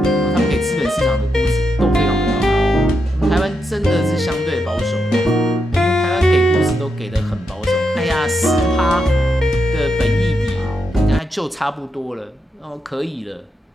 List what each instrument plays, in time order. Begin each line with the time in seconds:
Already playing: grand piano D3 G3 C4 F4
0.03 upright bass D#2, soprano saxophone C5, ride
0.37 soprano saxophone A#4, snare, ride
0.51 upright bass D2, hi-hat pedal
0.68 snare
0.83 soprano saxophone D#5, muted upright bass stroke, snare
0.98 upright bass C2, soprano saxophone C5, ride
1.34 soprano saxophone A#4
1.45 upright bass A#1, hi-hat pedal, ride
1.78 grand piano D3 G3 C4 F4
1.92 upright bass G1, soprano saxophone F4, ride
2.27 snare
2.40 upright bass G#1, soprano saxophone G4, hi-hat pedal, ride
2.74 grand piano C3 F3 A#3 D#4
2.88 upright bass C2, ride
3.05 snare
3.21 grand piano D#3 G#3 D4 G4, snare
3.36 upright bass D2, hi-hat pedal, ride
3.83 upright bass F#2, grand piano C#3 F#3 C4 D#4, soprano saxophone C5, ride
4.19 soprano saxophone A#4
4.30 upright bass F2, hi-hat pedal, ride
4.66 soprano saxophone D#5
4.77 upright bass G#2, soprano saxophone C5, ride
5.12 soprano saxophone A#4, snare, ride
5.25 upright bass A#2, grand piano F3 A#3 D#4 F#4, hi-hat pedal
5.72 upright bass F#2, soprano saxophone F4, ride
6.21 upright bass F2, soprano saxophone F#4, hi-hat pedal, ride
6.54 grand piano C#3 F#3 C4 D#4, ride
6.69 upright bass A#2, ride
7.15 upright bass G#2, hi-hat pedal, ride
7.31 upright bass F#2
7.47 upright bass F2, ride
7.63 upright bass F#2, soprano saxophone C5, ride
7.95 soprano saxophone A#4, snare
8.10 upright bass F2, hi-hat pedal, ride
8.26 snare
8.42 grand piano A#3 D#4 F4 F#4, snare, ride
8.46 soprano saxophone D#5
8.58 upright bass C#2, soprano saxophone C#5, snare, ride
8.90 kick, ride
9.06 upright bass C2, soprano saxophone C5, hi-hat pedal
9.41 soprano saxophone A#4
9.53 upright bass A#1, ride
10.00 upright bass G#1, hi-hat pedal, ride
10.48 upright bass F#1, ride
10.94 upright bass G#1, grand piano C#3 F#3 C4 D#4, snare, hi-hat pedal
11.11 snare